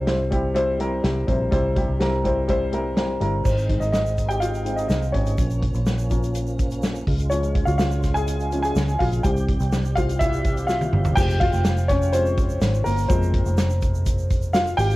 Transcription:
Already playing: fingered electric bass C2, upright piano C3 G3 C4 E4 C5
0.07 upright piano G3 C4 E4 C5, snare, closed hi-hat
0.31 upright piano G3 C4 E4 G4, kick, closed hi-hat
0.54 upright piano G3 C4 E4 C5, closed hi-hat
0.79 upright piano G3 C4 E4 A#4, closed hi-hat
1.03 fingered electric bass C2, upright piano G3 C4 E4 G4, snare, closed hi-hat
1.27 fingered electric bass A#1, upright piano C3 G3 C4 E4 C5, kick, closed hi-hat
1.51 fingered electric bass C2, upright piano G3 C4 E4 C5, kick, closed hi-hat
1.75 upright piano G3 C4 E4 G4, kick, closed hi-hat
1.88 fingered electric bass C2
1.99 upright piano G3 C4 E4 A#4, snare, closed hi-hat
2.24 upright piano G3 C4 E4 C5, kick, closed hi-hat
2.48 upright piano G3 C4 E4 C5, kick, closed hi-hat
2.72 upright piano G3 C4 E4 A#4, closed hi-hat
2.96 upright piano G3 C4 E4 A#4, snare, closed hi-hat
3.20 fingered electric bass G1, upright piano G3 C4 E4 A#4, closed hi-hat
3.44 fingered electric bass G#1, tonewheel organ G#3 C4 D#4, upright piano C4 C5, kick, crash, shaker
3.57 closed hi-hat, shaker
3.69 upright piano D#3 G#3 C4, kick, closed hi-hat
3.80 fingered electric bass G#1, upright piano D#4 D#5, closed hi-hat, shaker
3.92 upright piano D#4 D#5, snare, shaker
4.06 shaker
4.18 kick, closed hi-hat, shaker
4.29 upright piano G4 G5, closed hi-hat, shaker
4.40 upright piano F4 F5, closed hi-hat, shaker
4.54 closed hi-hat, shaker
4.65 upright piano D#3 G#3 C4, closed hi-hat, shaker
4.76 upright piano D#4 D#5, closed hi-hat, shaker
4.88 fingered electric bass C2, upright piano D#4 D#5, snare, shaker
5.02 shaker
5.12 fingered electric bass G#1, upright piano C#4 C#5, kick, closed hi-hat
5.26 closed hi-hat, shaker
5.38 fingered electric bass A#1, tonewheel organ F3 A#3 C#4, kick, closed hi-hat, shaker
5.50 closed hi-hat, shaker
5.62 kick, closed hi-hat
5.74 fingered electric bass A#1, closed hi-hat, shaker
5.86 snare, shaker
5.98 shaker
6.10 upright piano F3 A#3 C#4, kick, closed hi-hat, shaker
6.23 closed hi-hat, shaker
6.35 closed hi-hat, shaker
6.47 shaker
6.59 kick, closed hi-hat, shaker
6.71 closed hi-hat, shaker
6.82 snare, shaker
6.95 shaker
7.07 fingered electric bass C#2, tonewheel organ C#3 G#3 F4, kick, open hi-hat
7.19 closed hi-hat, shaker
7.30 upright piano F3 G#3 C#4 C#5, closed hi-hat, shaker
7.43 closed hi-hat, shaker
7.55 kick, closed hi-hat
7.65 fingered electric bass C#2, upright piano F4 F5, closed hi-hat, shaker
7.78 upright piano F4 F5, snare, shaker
7.91 shaker
8.03 kick, snare, closed hi-hat, shaker
8.14 upright piano G#4 G#5, closed hi-hat, shaker
8.27 closed hi-hat, shaker
8.40 closed hi-hat, shaker
8.52 upright piano F3 G#3 C#4, closed hi-hat, shaker
8.63 upright piano G#4 G#5, closed hi-hat, shaker
8.76 fingered electric bass C#2, snare, shaker
8.88 shaker
8.99 fingered electric bass A#1, upright piano F4 F5, kick, open hi-hat
9.12 closed hi-hat, shaker
9.23 fingered electric bass C2, tonewheel organ C3 G3 G4, upright piano E3 G3 C4 G4 G5, kick, closed hi-hat, shaker
9.37 closed hi-hat, shaker
9.48 kick, closed hi-hat
9.60 fingered electric bass C2, closed hi-hat, shaker
9.72 snare, shaker
9.85 shaker
9.95 upright piano E3 G3 C4 F4 F5, kick, closed hi-hat, shaker
10.09 closed hi-hat, shaker
10.19 upright piano E4 E5, kick, closed hi-hat, shaker
10.33 shaker
10.44 kick, closed hi-hat, shaker
10.57 closed hi-hat, shaker
10.67 upright piano F4 F5, snare, shaker
10.81 high tom, shaker
10.93 fingered electric bass G1, mid tom
11.05 floor tom, shaker
11.16 fingered electric bass F1, upright piano F3 G#3 C4 G4 G5, kick, crash, shaker
11.30 shaker
11.40 upright piano F4 F5, kick, closed hi-hat
11.53 fingered electric bass F1, shaker
11.65 snare, closed hi-hat, shaker
11.77 shaker
11.88 upright piano C#4 C#5, kick, snare, closed hi-hat, shaker
12.02 shaker
12.12 upright piano F3 G#3 C4 C5, closed hi-hat, shaker
12.26 shaker
12.37 kick, closed hi-hat, shaker
12.49 shaker
12.61 fingered electric bass G#1, snare, closed hi-hat, shaker
12.74 shaker
12.84 fingered electric bass G1, upright piano A#3 A#4, open hi-hat, shaker
12.98 shaker
13.08 fingered electric bass F1, upright piano F3 G#3 C4 C5, kick, closed hi-hat, shaker
13.23 shaker
13.34 kick, closed hi-hat
13.46 fingered electric bass F1, shaker
13.58 snare, closed hi-hat, shaker
13.70 shaker
13.82 kick, closed hi-hat, shaker
13.94 shaker
14.06 kick, closed hi-hat, shaker
14.18 shaker
14.30 kick, closed hi-hat, shaker
14.42 shaker
14.53 upright piano F4 F5, snare, closed hi-hat, shaker
14.67 shaker
14.77 fingered electric bass G#1, upright piano G4 G5, open hi-hat, shaker
14.90 shaker

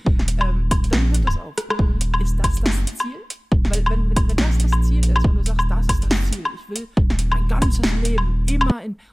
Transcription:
0.06 sub bass D#1, kick
0.19 snare
0.28 closed hi-hat
0.41 low woodblock
0.71 kick, closed hi-hat, low woodblock
0.84 closed hi-hat
0.93 sub bass A#1, snare
1.14 closed hi-hat
1.27 low woodblock
1.58 cross-stick, closed hi-hat
1.70 cross-stick, low woodblock
1.79 sub bass D#1, kick
2.01 closed hi-hat
2.14 low woodblock
2.44 sub bass F#1, kick, closed hi-hat, low woodblock
2.57 closed hi-hat
2.66 snare
2.87 closed hi-hat
3.00 low woodblock
3.30 closed hi-hat
3.52 sub bass D#1, kick
3.65 snare
3.73 closed hi-hat
3.86 low woodblock
4.16 kick, closed hi-hat, low woodblock
4.29 closed hi-hat
4.38 sub bass A#1, snare
4.60 closed hi-hat
4.72 low woodblock
5.03 closed hi-hat
5.16 low woodblock
5.24 sub bass D#1, kick
5.46 closed hi-hat
5.59 low woodblock
5.89 sub bass F#1, kick, closed hi-hat, low woodblock
6.02 closed hi-hat
6.11 snare
6.33 closed hi-hat
6.45 low woodblock
6.76 closed hi-hat
6.97 sub bass D#1, kick
7.10 snare
7.19 closed hi-hat
7.32 low woodblock
7.62 kick, closed hi-hat, low woodblock
7.75 closed hi-hat
7.83 sub bass D#1, snare
8.05 closed hi-hat
8.18 low woodblock
8.48 closed hi-hat
8.61 low woodblock

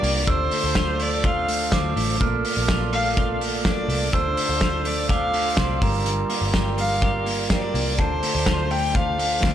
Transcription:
Already playing: clean electric guitar G2 D4 G4, transistor combo organ F4 G4 A#4 D5, violin D5, glockenspiel D6
0.03 picked electric bass C2, clean electric guitar A#3, open hi-hat
0.26 picked electric bass D2, clean electric guitar D3, transistor combo organ F4 A4 C5, violin C5, glockenspiel E6, kick, closed hi-hat
0.30 transistor combo organ D5
0.51 clean electric guitar A3, open hi-hat
0.64 picked electric bass D2
0.75 clean electric guitar F4, kick, snare, closed hi-hat
1.00 clean electric guitar A3, violin D5, open hi-hat
1.24 clean electric guitar F4, violin F5, kick, closed hi-hat
1.48 clean electric guitar A3, open hi-hat
1.72 picked electric bass D2, clean electric guitar C4, glockenspiel D6, kick, snare, closed hi-hat
1.96 picked electric bass A1, clean electric guitar A3, open hi-hat
2.19 picked electric bass A#1, clean electric guitar A#2, transistor combo organ A#3 F4 A4 D5, glockenspiel F6, kick, closed hi-hat
2.45 clean electric guitar A3, open hi-hat
2.57 picked electric bass A#1
2.68 clean electric guitar F4, kick, snare, closed hi-hat
2.93 clean electric guitar A3, violin F5, open hi-hat
3.17 clean electric guitar F4, kick, closed hi-hat
3.41 clean electric guitar A3, open hi-hat
3.65 clean electric guitar D4, violin D5, kick, snare, closed hi-hat
3.88 picked electric bass C2, clean electric guitar A3, open hi-hat
4.12 picked electric bass D2, clean electric guitar D3, transistor combo organ F4 A4 C5 D5, violin C5, glockenspiel E6, kick, closed hi-hat
4.37 clean electric guitar A3, open hi-hat
4.49 picked electric bass D2
4.61 clean electric guitar F4, kick, snare, closed hi-hat
4.85 clean electric guitar A3, violin D5, open hi-hat
5.09 clean electric guitar F4, violin F5, glockenspiel D6, kick, closed hi-hat
5.34 clean electric guitar A3, open hi-hat
5.57 picked electric bass C2, clean electric guitar C4, glockenspiel C6, kick, snare, closed hi-hat
5.80 picked electric bass G1, clean electric guitar G2, transistor combo organ F4 G4 A#4 D5, glockenspiel A#5, kick, open hi-hat
6.06 clean electric guitar G2, closed hi-hat
6.30 clean electric guitar A#3, open hi-hat
6.42 picked electric bass G1
6.54 clean electric guitar G4, kick, snare, closed hi-hat
6.78 clean electric guitar A#3, violin F5, open hi-hat
7.02 clean electric guitar G4, kick, closed hi-hat
7.26 clean electric guitar A#3, open hi-hat
7.50 clean electric guitar C4, violin D5, kick, snare, closed hi-hat
7.62 clean electric guitar D4
7.74 picked electric bass C2, clean electric guitar A#3, open hi-hat
7.97 picked electric bass D2, clean electric guitar D3, transistor combo organ F4 A4 C5, violin C5, glockenspiel A5, kick, closed hi-hat
8.01 transistor combo organ D5
8.23 clean electric guitar A3, open hi-hat
8.35 picked electric bass D2
8.46 clean electric guitar F4, kick, snare, closed hi-hat
8.71 clean electric guitar A3, violin G5, open hi-hat
8.95 clean electric guitar F4, violin F5, kick, closed hi-hat
9.19 clean electric guitar A3, open hi-hat
9.43 picked electric bass D2, clean electric guitar C4, kick, snare

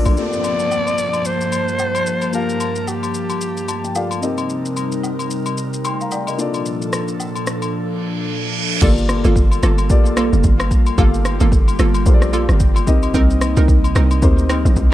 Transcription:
Already playing: grand piano A#3 D4 F4 A4 D5, analog synth pad A#3 D4 A4
0.05 log drum bass A#1, high agogo, shaker
0.15 analog synth pad G2 F3 A#3 A5, grand piano A3 F4 G4 A4 D5, alto saxophone D5, downlifter, shaker
0.22 grand piano A#3
0.33 shaker
0.44 high agogo, shaker
0.59 shaker
0.71 low woodblock, shaker
0.87 high agogo, shaker
0.98 shaker
1.13 high agogo, shaker
1.25 alto saxophone C5, shaker
1.41 shaker
1.52 high agogo, shaker
1.68 shaker
1.79 low woodblock, shaker
1.95 high agogo, shaker
2.06 shaker
2.22 high agogo, shaker
2.31 grand piano A#3 F4 G4 F5 A5, alto saxophone A#4, shaker
2.49 shaker
2.60 high agogo, shaker
2.76 shaker
2.87 alto saxophone G4, low woodblock, shaker
3.03 high agogo, shaker
3.14 shaker
3.30 high agogo, shaker
3.41 shaker
3.57 shaker
3.68 grand piano A5, high agogo, shaker
3.84 grand piano G5, shaker
3.95 grand piano A#3 F4 G4 A4 D5 F5, low woodblock, shaker
4.11 high agogo, shaker
4.21 analog synth pad C3 G3 D#4 A#4, grand piano C4 D#4 G4 A#4 D#5, shaker
4.38 high agogo, shaker
4.50 shaker
4.66 shaker
4.77 high agogo, shaker
4.92 shaker
5.03 low woodblock, shaker
5.19 high agogo, shaker
5.31 shaker
5.46 high agogo, shaker
5.58 shaker
5.74 shaker
5.85 grand piano G5 C6, high agogo, shaker
6.00 grand piano F5 A#5, shaker
6.11 grand piano D5 G5, low woodblock, shaker
6.27 grand piano A#4 D#5, high agogo, shaker
6.37 analog synth pad A#2 F3 D4 A4, grand piano A#3 D4 F4 A4 D5, shaker
6.54 high agogo, shaker
6.66 shaker
6.82 shaker
6.93 cross-stick, high agogo, shaker
7.08 shaker
7.20 low woodblock, shaker
7.35 high agogo, shaker
7.47 cross-stick, shaker
7.62 high agogo, shaker
7.74 reverse cymbal
8.81 log drum bass G1, analog synth pad G3 A#3 F4 A4, grand piano A3 F4 G4 A4 D5, synth pluck A#3 F4 A4, kick, crash, shaker
8.88 grand piano A#3
8.98 shaker
9.09 cross-stick, high agogo, shaker
9.24 log drum bass G1, synth pluck A#3 F4 A4, shaker
9.36 kick, shaker
9.51 high agogo, shaker
9.63 log drum bass G1, synth pluck A#3 F4 A4, cross-stick, shaker
9.78 high agogo, shaker
9.89 log drum bass A#1, grand piano A#3 F4 G4 A4 D5, kick, shaker
10.06 shaker
10.17 synth pluck A#3 F4 A4, cross-stick, high agogo, shaker
10.33 log drum bass F1, shaker
10.44 log drum bass G1, kick, shaker
10.60 cross-stick, high agogo, shaker
10.71 log drum bass A#1, kick, shaker
10.86 high agogo, shaker
10.97 log drum bass G1, grand piano A#3 F4 G4 A4 F5, synth pluck A#3 F4 A4, analog synth pad G4, kick, shaker
11.14 shaker
11.25 cross-stick, high agogo, shaker
11.40 log drum bass G1, synth pluck A#3 F4 A4, shaker
11.52 kick, shaker
11.68 high agogo, shaker
11.79 log drum bass G1, synth pluck A#3 F4 A4, cross-stick, shaker
11.94 high agogo, shaker
12.05 log drum bass A#1, grand piano A#3 F4 G4 A4 C5, kick, shaker
12.14 grand piano D5
12.22 cross-stick, shaker
12.33 synth pluck A#3 F4 A4, high agogo, shaker
12.49 log drum bass G1, cross-stick, shaker
12.60 kick, shaker
12.76 high agogo, shaker
12.86 log drum bass C2, analog synth pad C3 A#3 D#4, grand piano C4 D#4 G4 A#4 D#5, kick, shaker
13.03 high agogo, shaker
13.14 log drum bass C2, synth pluck C4 D#4 A#4, kick, shaker
13.30 shaker
13.41 cross-stick, high agogo, shaker
13.57 log drum bass C2, synth pluck C4 D#4 A#4, shaker
13.68 kick, shaker
13.84 high agogo, shaker
13.95 log drum bass C2, synth pluck C4 D#4 A#4, cross-stick, shaker
14.11 high agogo, shaker
14.22 log drum bass D2, grand piano C4 D#4 G4 A#4 C5, kick, shaker
14.38 shaker
14.49 synth pluck C4 D#4 A#4, cross-stick, high agogo, shaker
14.65 log drum bass A#1, shaker
14.76 log drum bass C2, kick, shaker

